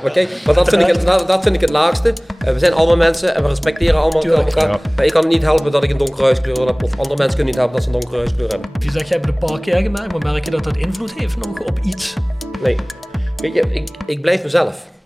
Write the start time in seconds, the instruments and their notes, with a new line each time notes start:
0.46 ambient pad E4, kick, low woodblock
0.70 synth stab A3 D4 E4, closed hi-hat
0.78 ambient pad A4
0.84 percussion blips, low woodblock
0.95 kick
1.08 percussion blips, high woodblock
1.19 closed hi-hat, low woodblock
1.32 closed hi-hat
1.44 ambient pad D5, kick
1.51 ambient pad A5
1.57 low woodblock
1.68 synth stab A3 D4 E4, closed hi-hat
1.92 kick, low woodblock
2.17 closed hi-hat
2.30 percussion blips, low woodblock
2.41 kick, high woodblock
2.65 synth stab A3 D4 E4, closed hi-hat, low woodblock
2.79 kick, percussion blips
2.90 kick
3.03 percussion blips, low woodblock
3.14 closed hi-hat
3.27 closed hi-hat
3.39 kick, low woodblock
3.63 synth stab A3 D4 E4, closed hi-hat
3.76 high woodblock, low woodblock
3.87 kick
4.12 closed hi-hat, low woodblock
4.36 kick
4.49 low woodblock
4.61 synth stab A3 D4 E4, closed hi-hat
4.74 percussion blips
4.85 kick, low woodblock
4.98 percussion blips
5.09 closed hi-hat, high woodblock
5.23 closed hi-hat, low woodblock
5.34 kick
5.58 synth stab A3 D4 E4, closed hi-hat, low woodblock
5.83 kick
5.96 low woodblock
6.07 closed hi-hat
6.20 percussion blips
6.31 kick, low woodblock
6.45 high woodblock
6.56 synth stab A3 D4 E4, closed hi-hat
6.69 kick, percussion blips, low woodblock
6.80 kick
6.93 percussion blips
7.04 closed hi-hat, low woodblock
7.18 closed hi-hat
7.29 kick
7.42 low woodblock
7.53 synth stab A3 D4 E4, closed hi-hat
7.78 kick, high woodblock, low woodblock
8.02 closed hi-hat
8.15 low woodblock
8.26 kick, low woodblock
8.51 synth stab A3 D4 E4, closed hi-hat
8.64 percussion blips, low woodblock
8.75 kick
8.88 percussion blips, high woodblock
9.00 closed hi-hat, low woodblock
9.13 closed hi-hat
9.24 kick
9.32 ambient pad B5
9.37 low woodblock
9.48 synth stab A3 D4 E4, closed hi-hat
9.73 kick, low woodblock
9.97 closed hi-hat
10.10 percussion blips, low woodblock
10.22 kick, high woodblock
10.46 synth stab A3 D4 E4, closed hi-hat, low woodblock
10.59 kick, percussion blips
10.70 kick
10.84 percussion blips, low woodblock
10.95 closed hi-hat
11.08 closed hi-hat
11.19 kick, low woodblock
11.44 synth stab A3 D4 E4, closed hi-hat
11.57 high woodblock, low woodblock
11.68 kick
11.92 closed hi-hat, low woodblock
12.17 kick
12.30 low woodblock
12.41 synth stab A3 D4 E4, closed hi-hat
12.55 percussion blips
12.66 kick, low woodblock
12.79 percussion blips
12.90 closed hi-hat, high woodblock
13.03 closed hi-hat, low woodblock
13.14 kick
13.39 synth stab A3 D4 E4, closed hi-hat, low woodblock
13.63 kick
13.76 low woodblock
13.87 closed hi-hat
14.01 percussion blips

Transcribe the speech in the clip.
Maar kijk, maar dat, vind ik het, dat, dat vind ik het laagste. Eh, we zijn allemaal mensen en we respecteren allemaal Tuurlijk, elkaar. ja. Maar ik kan niet helpen dat ik een donkere huiskleur heb. Of andere mensen kunnen niet helpen dat ze een donkere huiskleur hebben. Je zegt, jij hebt het een paar keer gemerkt, maar merk je dat dat invloed heeft nog op iets? Nee. Weet je, ik, ik blijf mezelf.